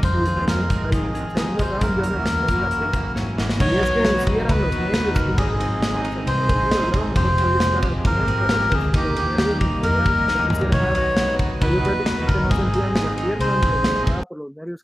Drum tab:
CC |----------------|----------------|x---------------|----------------|
RD |----------------|----------------|--x-x-x-x-x-x-x-|x-x-x-x-x-x-x-x-|
HH |x-x-x-x-x-x-x-x-|x-x-x-x-x-x-----|----------------|----------------|
SD |----o-------o---|----o-------o-oo|----o-------o---|----o-------o---|
T1 |----------------|----------------|----------------|----------------|
T2 |----------------|----------------|----------------|----------------|
FT |----------------|----------------|----------------|----------------|
BD |o-----o-o-----o-|o-----o---o-----|o-----o-o-----o-|o---------o---o-|

CC |----------------|----------------|----------------|----------------|
RD |x-x-x-x-x-x-x-x-|x-x-x-x-x-x-----|x-x-x-x-x-x-x-x-|x-x-x-x-x-x-x-x-|
HH |----------------|----------------|p---------------|----------------|
SD |----o-------o---|----o-------o---|----o-------o---|----o-------o---|
T1 |----------------|-------------o--|----------------|----------------|
T2 |----------------|--------------o-|----------------|----------------|
FT |----------------|---------------o|----------------|----------------|
BD |o-----o-o-----o-|o-----o---o-----|o-----o-o-----o-|o---------o---o-|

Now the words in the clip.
Y el segundo round yo remonté la pelea. Y es que en sí eran los nervios que uno tenía, ¿no? O sea, como les digo, yo a lo mejor podía estar al 100, pero pues los nervios me impedían que no hiciera nada. O sea, yo prácticamente no sentía ni las piernas ni los levantaba por los nervios